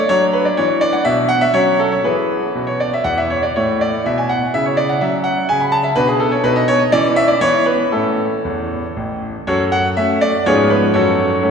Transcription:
0.09 F#3 D4 C#5
0.33 B4
0.45 D5
0.57 E3 D4 C#5
0.81 D5
0.93 F#5
1.05 B2 E5
1.29 F#5
1.41 E5
1.54 F#3 C#4 C#5
1.80 A4
1.92 C#5
2.04 E3 E4 G#4 B4
2.55 B2
2.67 C#5
2.80 D5
2.94 E5
3.04 E2 F#5
3.17 E5
3.30 C#5
3.43 D5
3.56 A2 E4 C#5
3.81 D5
4.06 B2 E5
4.18 G#5
4.29 F#5
4.54 C#3 E4 E5
4.66 C#5
4.77 D5
4.89 F#5
5.01 F#3 C#4 E5
5.24 F#5
5.49 C#3 G#5
5.60 B5
5.72 A5
5.83 E5
5.96 B2 D4 B4
6.08 G#4
6.20 A4
6.32 C#5
6.44 B2 D#4 B4
6.56 D#5
6.68 C#5
6.79 D#5
6.92 E3 C#4 D5
7.16 E5
7.28 D5
7.41 E3 B3 C#5
7.66 B4
7.92 A2 C#4 E4 A4
8.45 E2
8.96 A1
9.47 F#2 F#4 A4 C#5
9.72 F#5
9.97 A3 C#4 F#4 E5
10.21 D5
10.46 G#2 F3 B3 C#4 F4 G#4 C#5
10.70 B4
10.94 F#2 F#4 A4 C#5
11.42 F#3 A3 C#4

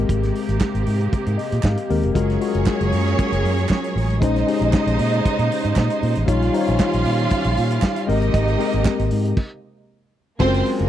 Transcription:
Already playing: C3 G#3 A#3 C4 G4 A#4
0.09 G#1, kick, closed hi-hat
0.23 snare, closed hi-hat
0.35 open hi-hat
0.49 G#1, closed hi-hat
0.60 kick, snare, clap
0.75 G#1, closed hi-hat
0.86 G#2, open hi-hat
1.01 closed hi-hat
1.12 muted fingered electric bass stroke, kick, closed hi-hat
1.26 G#2, closed hi-hat
1.38 D#5, open hi-hat
1.52 A#2, closed hi-hat
1.63 G#2 F5, kick, snare, clap
1.77 closed hi-hat
1.89 D#2 G#3 C4 G4 A#4, open hi-hat
2.03 F1, closed hi-hat
2.15 F#1 F#3 G#3 A#3 C#4 F4 F#4 G#4 A#4 C#5, kick, closed hi-hat
2.30 snare, closed hi-hat
2.41 G#3 F4 F#4 G#4, open hi-hat
2.48 A#4
2.55 F#1, closed hi-hat
2.66 kick, snare, clap
2.81 F#1, closed hi-hat
2.92 F#2, open hi-hat
3.07 closed hi-hat
3.19 kick, closed hi-hat
3.32 F#1, closed hi-hat
3.44 F#2, open hi-hat
3.58 closed hi-hat
3.69 kick, snare, clap
3.84 closed hi-hat
3.96 A1, open hi-hat
4.10 closed hi-hat
4.20 A#1 C#3 G#3 C#4 D#4 C5 D#5, kick, closed hi-hat
4.36 snare, closed hi-hat
4.46 G#3 C#4 D#4 G4, open hi-hat
4.54 G#4
4.61 A#1, closed hi-hat
4.73 kick, snare, clap
4.87 A#1, closed hi-hat
4.99 A#2, open hi-hat
5.14 closed hi-hat
5.25 muted fingered electric bass stroke, kick, closed hi-hat
5.39 A#2, closed hi-hat
5.52 open hi-hat
5.65 G#2, closed hi-hat
5.76 A#2, kick, snare, clap
5.90 closed hi-hat
6.03 A#2, open hi-hat
6.15 A1, closed hi-hat
6.27 A#1 D#3 G3 C#4 D#4 F4 C#5 F5, kick, closed hi-hat
6.42 snare, closed hi-hat
6.53 G3 D#4 F4 C5, open hi-hat
6.61 C#5
6.68 A#1, closed hi-hat
6.80 kick, snare, clap
6.93 A#1, closed hi-hat
7.05 A#2, open hi-hat
7.19 closed hi-hat
7.30 kick, closed hi-hat
7.44 A#1, closed hi-hat
7.57 A#2, open hi-hat
7.71 closed hi-hat
7.82 kick, snare, clap
7.96 closed hi-hat
8.07 G#1 C3 G#3 A#3 C4 D#4 G4 A#4 D#5, open hi-hat
8.22 closed hi-hat
8.34 G#1, kick, closed hi-hat
8.48 closed hi-hat
8.59 G#3 C4 G4 A#4, open hi-hat
8.73 G#1, closed hi-hat
8.85 kick, snare, clap
8.99 G#1, closed hi-hat
9.11 G#2, open hi-hat
9.25 closed hi-hat
9.37 kick, crash
10.39 F#1 F#3 G#3 A#3 C4 C#4 F4 F#4 G#4 A4 C5, kick, crash
10.47 A#4
10.54 closed hi-hat
10.66 open hi-hat
10.79 F#1 A#3 A#4, closed hi-hat

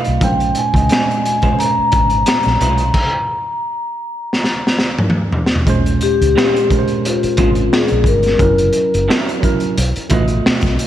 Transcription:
Already playing: B2 A3 F4 D#5 F5
0.05 B1, closed hi-hat
0.20 A#1 A#2 G#3 C#4 G5, kick, closed hi-hat
0.24 C5
0.40 closed hi-hat
0.55 G#5, closed hi-hat
0.74 C#2 A#2 G#3 C#4 D#5, kick, closed hi-hat
0.89 finger snap, snare, closed hi-hat
1.11 closed hi-hat
1.25 G#5, closed hi-hat
1.42 A#2 G#3 C#4 F4 B4 C5, kick, closed hi-hat
1.53 C5
1.59 A#5, closed hi-hat
1.78 muted fingered electric bass stroke
1.92 G#1, kick, closed hi-hat
2.10 closed hi-hat
2.26 finger snap, muted clean electric guitar stroke, snare, closed hi-hat
2.43 A#1, closed hi-hat
2.47 snare
2.60 B1 G#3 C#4 F4 C5, closed hi-hat
2.78 closed hi-hat
2.94 kick, crash
4.33 snare
4.44 snare
4.67 snare
4.79 snare
4.99 mid tom
5.10 mid tom
5.33 floor tom
5.46 snare
5.56 floor tom
5.66 A#1 A#2 G#3 C#4 C5, kick, closed hi-hat
5.86 closed hi-hat
6.01 G4, closed hi-hat
6.21 C#2, closed hi-hat
6.36 G#3 C#4 F4 C5, finger snap, snare
6.56 closed hi-hat
6.68 A#2 G#3 C#4 A#4, kick, closed hi-hat
6.79 C5
6.88 closed hi-hat
7.05 F4, closed hi-hat
7.23 muted fingered electric bass stroke, closed hi-hat
7.36 G#1 A#2 G#3 C4 C#4 F4 C5, kick, closed hi-hat
7.40 F4
7.45 C#4
7.55 closed hi-hat
7.73 G#4, finger snap, snare
7.88 A#1, closed hi-hat
8.04 G1 A#4, kick, closed hi-hat
8.23 snare, closed hi-hat
8.38 F#1 F#3 C#4 E4 A#4, kick, closed hi-hat
8.58 closed hi-hat
8.73 closed hi-hat
8.94 F#1, closed hi-hat
9.08 F#3 C#4 E4 A#4, finger snap, snare
9.29 closed hi-hat
9.41 F#3 C#4 E4 A#4, kick, closed hi-hat
9.60 closed hi-hat
9.78 B1, closed hi-hat
9.96 muted fingered electric bass stroke, closed hi-hat
10.09 A1 B2 A3 D#4 F4 B4 D#5, kick, closed hi-hat
10.28 closed hi-hat
10.46 finger snap, muted fingered electric bass stroke, snare
10.61 B1, kick, closed hi-hat
10.65 snare
10.79 closed hi-hat

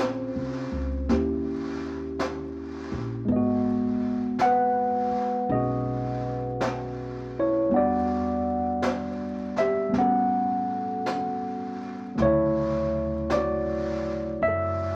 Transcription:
Already playing: A#1 C4 C#4 F4 G#4 C5
0.36 C2
0.72 C#2
1.09 D#2 A#3 C#4 E4 G4, brush sweep, snare
2.19 brush sweep, snare, hi-hat pedal
2.92 A#1
3.25 G#1 G#3 B3
3.29 D#5, brush sweep
3.36 F#4
4.39 F#5, brush sweep, snare, hi-hat pedal
4.45 B4
5.11 muted upright bass stroke
5.49 B1 C#4 F#4 G#4 D#5, brush sweep
5.55 F#4
6.61 brush sweep, snare, hi-hat pedal
7.39 E4 C#5
7.69 E2 G3 B3 D4, brush sweep
7.74 F#4 D5 F#5
8.82 brush sweep, snare, hi-hat pedal
9.56 G4 E5, snare
9.89 G3 B3
9.94 A1 C#4, brush sweep, snare
9.99 F#4 A4 F#5
11.06 brush sweep, snare, hi-hat pedal
12.15 D2 C#3 F#3 A3, brush sweep, snare
12.20 E4 C#5
12.25 E4
13.30 D5, brush sweep, snare, hi-hat pedal
13.37 F#4
14.41 F#2 E5, brush sweep
14.48 A4

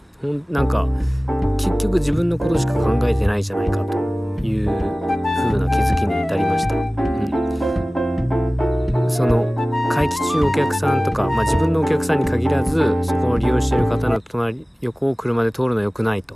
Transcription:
0.57 C2 C4 D4 G4 A4
1.00 C2
1.28 C4 D4 G4 A4
1.42 G1 C4 D4 G4 A4
1.63 C4 D4 G4 A4
1.70 A#3 D4 F4 A4
2.12 A#1
2.40 A#1 A#3 D4 F4 C5
2.54 C2 A#3 D4 F4 A#4 G5
2.69 D5
2.75 A#3 D4 F4 A4
2.82 A#3 D4 F4 G4
3.25 G2
3.53 A#3 D4 F4 G4
3.67 G2 A#3 D4 F4 G4
3.88 A#3 D4 F4 G4
3.95 A#3 D4 F4 A4
4.38 C2
4.66 E2 A#3 D4 E4 G4
4.80 F2 A#3 D4 E4 G4
5.01 A#3 D4 E4 G4
5.08 A3 C4 D4 G4 G5
5.24 A5
5.36 A3 C4 D4 G4
5.50 C2
5.67 A3 G5
5.71 C4 D4 A4
5.92 E2
6.06 A3 C4 D4 G4 F5
6.23 E5
6.34 A#3 D4 E4 G4 G5
6.63 A1
6.70 A#3 D4 E4 G4
6.97 C4 C#4 F4 G4
7.05 D2
7.32 C4 E4 F4 A4
7.60 C4 E4 F4 C5
7.76 F2
7.95 C4 E4 F4 C5
8.18 B1
8.30 C4 E4 F4 A4
8.59 D#4 F4 F#4 A4
8.88 B2
8.94 D#4 F4 F#4 A4
9.15 F5
9.20 D#4 F4 F#4 G#4
9.28 A#2 D#5
9.43 C#5
9.56 C4 D4 F4 A4 A5
9.72 A#5
9.84 C4 D4 F4 A4
10.00 F2
10.16 C4 D4 F4 C6
10.21 A4
10.30 D6
10.41 G2 A#5
10.54 C4 D4 F4 A4
10.59 A#5
10.72 A5
10.82 A#3 D4 F4 A4 G5
11.12 C2
11.19 A#3 D4 F4 G4
11.27 A#5
11.47 A#3 D4 E4 A4
11.53 F2
11.82 C4 D4 G4 A4
12.10 C4 D4 G4 A4
12.24 F2
12.45 C4 D4 G4 A4
12.66 F2
12.80 C4 D4 G4 A4
13.08 C4 D4 G4 A4
13.36 C2
13.43 C4 D4 G4 A4
13.71 C4 D4 G4 A4
13.79 A1
14.06 C4 E4 G4 A4 E5

